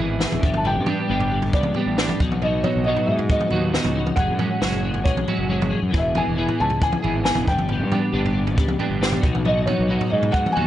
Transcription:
Already playing: E3 B3 E4 G#4 E5
0.00 G#1 E3 B3 E4 G#4
0.19 E3 B3 E4 G#4, snare
0.32 E1, floor tom, mid tom
0.41 G1 G3 B3 D4 G4, kick
0.54 A5, mid tom
0.64 G3 B3 D4 G4 G5, floor tom
0.76 G2
0.86 G3 B3 D4 G4, floor tom, mid tom
1.08 G1 G3 B3 D4 G4
1.20 floor tom
1.31 B3 D4 G4
1.42 floor tom
1.53 C#2 G3 B3 D4 G4 D5, kick
1.63 mid tom
1.74 G3 B3 D4 G4, floor tom
1.86 A1
1.97 G3 B3 D4 G4, snare
2.09 floor tom, mid tom
2.20 B1 B3 D#4 F#4, kick
2.24 B2 F#3
2.32 mid tom
2.42 B2 F#3 B3 D#4 F#4 D#5, floor tom
2.63 F#3 B3 D#4 F#4 C#5, floor tom, mid tom
2.76 B1
2.84 B2 F#3 B3 D#4 F#4 D#5
2.89 F#4
2.96 floor tom
3.06 G#2 D#4 F#4 E5
3.11 B3
3.19 floor tom
3.29 F#3 B3 D#4 F#4 D#5, kick
3.40 mid tom
3.50 D#2 F#3 B3 D#4 F#4, floor tom
3.72 F#3 B3 D#4 F#4, snare
3.84 C#2, floor tom, mid tom
3.95 B3 D#4 F#4
4.07 mid tom
4.16 F#1 F#3 G#3 C#4 F#5, kick, floor tom
4.21 G#4
4.28 F#2
4.39 F#3 G#3 C#4 F#4, floor tom, mid tom
4.61 F#1 F#3 G#3 C#4 F#4 G#4, snare
4.73 floor tom
4.83 G#3 C#4 G#4
4.94 floor tom
5.04 B1 F#3 G#3 C#4 G#4 C#5, kick
5.17 mid tom
5.28 F#3 G#3 C#4 F#4, floor tom
5.38 F#1
5.49 F#3 G#3 C#4 F#4 G#4
5.62 floor tom, mid tom
5.70 G#3 C#4 G#4
5.82 F#2
5.91 E1 E3 B3 E4, kick, floor tom
5.95 G#4 E5
6.15 E3 B3 E4 G#4 G#5, floor tom, mid tom
6.27 E1
6.35 E3 B3 E4 G#4
6.48 floor tom
6.58 C#2 B3 E4 G#4 A5
6.70 floor tom
6.80 E3 B3 E4 G#4 G#5, kick
6.92 mid tom
7.03 G#1 E3 B3 E4 G#4, floor tom
7.24 E3 B3 E4 G#4 G#5, snare
7.35 E1, floor tom, mid tom
7.48 G1 G3 B3 D4 G4 G5, kick
7.58 mid tom
7.69 G3 B3 D4, floor tom
7.73 G4
7.79 G2
7.92 G3 B3 D4 G4, floor tom, mid tom
8.12 G1 G3 B3 D4 G4
8.26 floor tom
8.32 B3 D4 G4
8.47 floor tom
8.56 C#2 G3 B3 D4 G4, kick
8.68 mid tom
8.79 G3 B3 D4 G4, floor tom
8.90 G1
9.01 G3 B3 D4 G4, snare
9.12 floor tom, mid tom
9.21 B1 B2 F#3 B3 D#4 F#4, kick
9.35 mid tom
9.44 B2 F#3 B3 D#4 F#4 D#5, floor tom
9.60 D#5
9.66 F#3 B3 D#4 F#4 C#5, floor tom, mid tom
9.79 B1
9.87 B2 F#3 B3 D#4 F#4
9.91 F#4
10.01 floor tom
10.09 G#2 B3 D#4 F#4 D#5
10.23 floor tom
10.31 F#3 B3 D#4 F#5, kick
10.35 F#4
10.46 mid tom
10.52 F#4 G#5
10.56 D#2 F#3 B3 D#4, floor tom

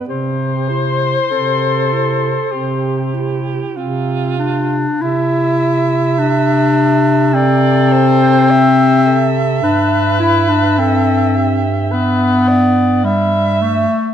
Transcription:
0.07 C3 C4 G4 C5
0.68 E4 C5
1.30 C3 C4 A4
1.93 E4
2.52 C3 C4 G4
3.14 E4
3.77 C3 C4 F4
4.39 D4
5.01 C3 E4 E5
6.19 D4
7.33 C4 A4 D5
7.92 C5
8.49 G4 E5
9.06 A4
9.63 G2 D4 B4
10.20 E4
10.49 D4
10.78 C4 A4
11.36 G4
11.91 B3 B4
12.47 D5
13.04 G3 E5
13.61 A3

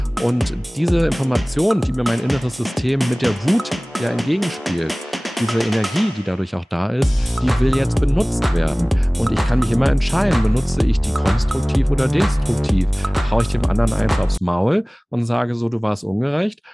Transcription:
Already playing: A#1
0.05 closed hi-hat
0.17 snare, open hi-hat, high woodblock
0.29 closed hi-hat
0.41 kick, snare, closed hi-hat
0.64 open hi-hat
0.76 closed hi-hat
0.88 kick, closed hi-hat
1.00 closed hi-hat
1.12 snare, open hi-hat
1.23 closed hi-hat
1.35 F1, kick, snare, closed hi-hat
1.47 closed hi-hat
1.59 open hi-hat
1.71 closed hi-hat, high woodblock
1.82 kick, closed hi-hat
1.94 closed hi-hat
2.06 snare, open hi-hat, high woodblock
2.18 closed hi-hat
2.30 kick, snare, closed hi-hat
2.42 closed hi-hat
2.53 open hi-hat
2.65 snare, closed hi-hat
2.77 kick, closed hi-hat
2.89 closed hi-hat
3.01 snare, open hi-hat
3.12 closed hi-hat
3.24 D2, kick, snare, closed hi-hat
3.36 closed hi-hat
3.48 snare, open hi-hat
3.60 closed hi-hat, high woodblock
3.71 kick, snare, closed hi-hat
3.83 closed hi-hat
3.95 snare, open hi-hat, high woodblock
4.07 closed hi-hat
4.19 kick, snare, closed hi-hat
4.42 snare, open hi-hat
4.54 closed hi-hat
4.66 kick, snare, closed hi-hat
4.78 closed hi-hat
4.90 snare, open hi-hat
5.01 closed hi-hat
5.13 G1, kick, snare, closed hi-hat
5.25 snare, closed hi-hat
5.37 snare, open hi-hat
5.49 snare, closed hi-hat, high woodblock
5.60 kick, snare, closed hi-hat
5.72 snare, closed hi-hat
5.84 snare, open hi-hat, high woodblock
5.96 snare, closed hi-hat
7.02 A#1, kick, closed hi-hat, crash
7.26 open hi-hat
7.38 closed hi-hat, high woodblock
7.49 kick, clap, closed hi-hat
7.73 open hi-hat, high woodblock
7.85 closed hi-hat
7.97 kick, closed hi-hat
8.09 closed hi-hat
8.20 open hi-hat
8.32 closed hi-hat
8.44 kick, clap, closed hi-hat
8.56 closed hi-hat
8.68 open hi-hat
8.79 closed hi-hat
8.91 F1, kick, closed hi-hat
9.03 closed hi-hat
9.15 open hi-hat
9.27 closed hi-hat, high woodblock
9.38 kick, clap, closed hi-hat
9.62 open hi-hat, high woodblock
9.74 closed hi-hat
9.86 kick, closed hi-hat
9.98 closed hi-hat
10.09 open hi-hat
10.21 closed hi-hat
10.33 kick, clap, closed hi-hat
10.45 closed hi-hat
10.57 open hi-hat
10.68 closed hi-hat
10.80 D2, kick, closed hi-hat
11.04 open hi-hat
11.16 closed hi-hat, high woodblock
11.27 kick, clap, closed hi-hat
11.51 open hi-hat, high woodblock
11.63 closed hi-hat
11.75 kick, closed hi-hat
11.87 closed hi-hat
11.98 open hi-hat
12.10 closed hi-hat
12.22 kick, clap, closed hi-hat
12.34 closed hi-hat
12.46 open hi-hat
12.57 closed hi-hat
12.69 G1, kick, closed hi-hat
12.81 closed hi-hat
12.93 open hi-hat
13.05 closed hi-hat, high woodblock
13.16 kick, clap, closed hi-hat
13.40 open hi-hat, high woodblock
13.52 closed hi-hat
13.64 kick, closed hi-hat
13.75 closed hi-hat
13.87 open hi-hat
13.99 closed hi-hat
14.11 kick, clap, closed hi-hat
14.23 closed hi-hat
14.34 open hi-hat

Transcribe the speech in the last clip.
Und diese Information, die mir mein inneres System mit der Wut ja entgegenspielt. Diese Energie, die dadurch auch da ist, die will jetzt benutzt werden. Und ich kann mich immer entscheiden, benutze ich die konstruktiv oder destruktiv? Hau ich dem anderen eins aufs Maul und sage so, du warst ungerecht?